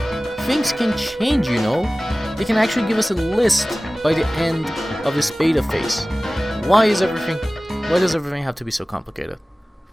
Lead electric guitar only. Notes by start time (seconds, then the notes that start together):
Already playing: B4
1.58 F#5
2.11 E5
2.25 C#5
2.53 E5
2.79 C#5
3.05 C#5
3.17 B4
3.43 C#5
3.69 C#5
3.96 B4
4.26 A#4
4.51 G#4
4.64 A#4
5.83 A#4
6.36 B4
6.51 C#5
6.77 C#5
6.90 B4
7.17 B4
7.43 G#4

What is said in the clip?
Things can change, you know. They can actually give us a list by the end of this beta phase. Why is everything why does everything have to be so complicated?